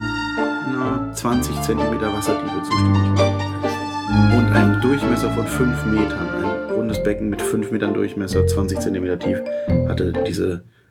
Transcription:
Already playing: double bass section A1, cello section A2, clarinet D4, violin section A#5, flute F6
0.39 viola section A3 D4, violin section F4 F5 A5
0.84 double bass section A1, cello section A2, viola section A3 C#4, clarinet C#4, violin section A4 E5, flute E6
1.31 double bass section D2, cello section D2, clarinet D4, violin section G5, flute D6
1.56 violin section F5
1.78 viola section A3 D4, violin section A4 D5 A5
2.03 violin section G5
2.25 viola section A3 D4, violin section A4 D5 F5
2.48 violin section G5
2.71 double bass section G1, cello section G2, violin section C6
2.94 violin section A#5
3.18 viola section A#3 D4, violin section G4 D5 D6
3.40 violin section A#5
3.63 viola section A#3 D4, violin section G4 D5 A5
4.08 double bass section G#1, cello section G#2, clarinet D4, violin section G#5, flute F6
4.31 violin section F5
4.55 viola section B3 D4, violin section F4 D5 A5
4.78 violin section G#5
5.01 double bass section A1, cello section A2, viola section A3 C#4, clarinet C#4, violin section E4 A4 E5, flute E6
5.48 double bass section D2, cello section D3, clarinet D4, violin section D5, flute F6
5.96 viola section G3, violin section F4 A4
6.22 viola section F3
6.44 viola section A3, violin section F4 A4, marimba C5
6.69 viola section G3, marimba D5
6.93 double bass section F1, cello section F2, marimba C5
7.38 viola section A3, violin section F4 A5, marimba G4
7.85 viola section A3, violin section F4 A5, marimba A4
8.32 double bass section F1, cello section F2, marimba A#4
8.77 viola section A#3, violin section D4 G5
9.23 viola section A#3, violin section D4 G5, marimba C5
9.46 marimba D5
9.69 double bass section E1, cello section E2, marimba C5
10.15 viola section A#3, violin section C4 G5, marimba A4

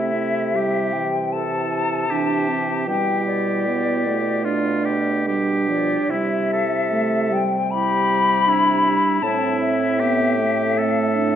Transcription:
Already playing: bassoon C3, french horn A3, clarinet C4, oboe E4, flute E5
0.13 clarinet E4
0.54 french horn G3, oboe G4
0.93 french horn E3, flute G5
1.32 clarinet E4, oboe A4, flute A5
2.10 french horn E3, clarinet D4, oboe G4
2.49 clarinet C4
2.87 bassoon B2, french horn G3, clarinet E4, oboe G4, flute G5
3.26 flute D5
3.66 french horn B3
4.06 french horn A3
4.44 clarinet D4, oboe F4
4.85 oboe G4
5.25 french horn G3, clarinet D4, oboe G4
5.69 french horn F3, flute D5
6.09 bassoon C3, french horn G3, clarinet E4, oboe E4, flute E5
6.53 oboe A4
6.91 french horn A3
7.30 french horn G3, flute G5
7.70 clarinet E4, oboe G4, flute B5
8.47 clarinet D4, oboe E4
9.21 bassoon A2, clarinet C4, french horn C4, oboe E4, flute A5
9.60 flute E5
9.99 french horn B3, oboe G4
10.38 french horn A3
10.76 clarinet C4, oboe A4
11.15 clarinet D4

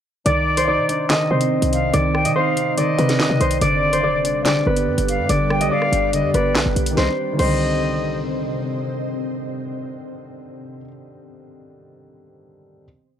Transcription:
0.25 808-style bass C2, ambient pad C3 D#3 C4, grand piano D#3, flute D5, harp D5, closed hi-hat
0.57 harp C5, closed hi-hat
0.68 grand piano D#4, harp D5
0.78 808-style bass C3
0.89 grand piano D4, closed hi-hat
1.10 grand piano D#3, harp D#5, snare, clap, closed hi-hat
1.31 808-style bass C3, grand piano C4, harp C5
1.41 closed hi-hat
1.62 808-style bass C2, closed hi-hat
1.73 flute F5, closed hi-hat
1.83 808-style bass B1
1.93 808-style bass C2, grand piano D#3, harp D5, closed hi-hat
2.14 flute G5, cross-stick
2.25 808-style bass C3, harp D#5, closed hi-hat
2.35 grand piano D#4, harp C5, flute F5
2.57 closed hi-hat
2.77 grand piano D#3, harp D5, flute D#5, closed hi-hat
2.98 808-style bass C3, grand piano C4, harp B4, closed hi-hat
3.09 snare, closed hi-hat
3.19 808-style bass D#3, snare, clap
3.30 808-style bass C3
3.40 808-style bass C2, harp C5, closed hi-hat
3.51 closed hi-hat
3.61 808-style bass G1, grand piano D3, ambient pad G3 G4 B4 D5, flute D5, harp D5, closed hi-hat
3.93 harp C5, closed hi-hat
4.04 grand piano D5, harp D5
4.24 grand piano D4, closed hi-hat
4.45 grand piano D3, harp D5, snare, clap, closed hi-hat
4.66 808-style bass G1, grand piano B3, harp B4
4.76 closed hi-hat
4.87 808-style bass G2
4.98 808-style bass G1, closed hi-hat
5.08 flute F5, closed hi-hat
5.19 808-style bass G2
5.29 808-style bass G1, grand piano D3, harp D5, closed hi-hat
5.50 flute G5, cross-stick
5.61 808-style bass B1, harp D#5, closed hi-hat
5.71 harp D5, grand piano D5, flute F5
5.82 cross-stick
5.92 808-style bass G1, grand piano D4, closed hi-hat
6.13 grand piano D3, flute D#5, closed hi-hat
6.24 808-style bass G2
6.34 808-style bass G1, grand piano B3, harp B4, flute D5, closed hi-hat
6.55 808-style bass B1, snare, clap
6.66 808-style bass G1
6.76 808-style bass B1, closed hi-hat
6.86 closed hi-hat
6.91 grand piano D#3 G3
6.97 808-style bass C2, ambient pad C3 C4 C5 D#5, grand piano C4, harp C5, flute D#5, snare
7.03 grand piano D4
7.33 grand piano D#3
7.37 808-style bass C2, grand piano G3, harp C5, flute D#5, crash
7.41 grand piano D3 C4

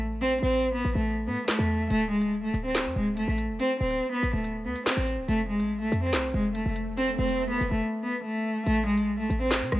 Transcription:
Already playing: 808-style bass A1
0.22 cello C4
0.43 808-style bass A1, cello C4
0.75 cello B3
0.85 808-style bass A1
0.95 808-style bass A1, cello A3
1.27 808-style bass A2, cello B3
1.48 cello A3, snare, clap
1.59 808-style bass E2
1.91 808-style bass D1, cello A3, closed hi-hat
2.12 cello G#3
2.22 closed hi-hat
2.33 808-style bass E1
2.43 808-style bass D1, cello A3
2.54 808-style bass D1, closed hi-hat
2.65 cello C4
2.75 snare, clap, closed hi-hat
2.86 808-style bass F2
2.96 808-style bass D1, cello G#3
3.17 808-style bass F1, cello A3, closed hi-hat
3.28 808-style bass A1
3.38 closed hi-hat
3.49 808-style bass F1
3.60 cello C4, closed hi-hat
3.81 808-style bass D1, cello C4
3.91 closed hi-hat
4.12 cello B3
4.23 808-style bass A1, closed hi-hat
4.33 808-style bass D1, cello A3
4.44 closed hi-hat
4.65 808-style bass D2, cello B3
4.76 closed hi-hat
4.86 cello C4, snare, clap
4.97 808-style bass A1, closed hi-hat
5.07 closed hi-hat
5.18 808-style bass C1
5.29 808-style bass F1, cello A3, closed hi-hat, swell
5.50 cello G#3
5.60 808-style bass A1, closed hi-hat
5.81 cello A3
5.92 808-style bass F2, closed hi-hat
6.02 cello C4
6.13 808-style bass C2, snare, clap, closed hi-hat
6.34 808-style bass F1, cello G#3
6.55 cello A3, closed hi-hat
6.66 808-style bass F1
6.76 closed hi-hat
6.98 cello C4, closed hi-hat
7.19 808-style bass F1, cello C4
7.29 closed hi-hat
7.50 cello B3
7.61 808-style bass F1, closed hi-hat
7.71 808-style bass F1, cello A3
8.03 cello B3
8.24 cello A3
8.67 808-style bass A1, cello A3, closed hi-hat
8.88 cello G#3
8.98 closed hi-hat
9.09 808-style bass B1
9.19 808-style bass A1, cello A3
9.30 808-style bass A1, closed hi-hat
9.41 cello C4
9.51 snare, clap, closed hi-hat
9.62 808-style bass C3
9.72 808-style bass A1, cello G#3, cross-stick

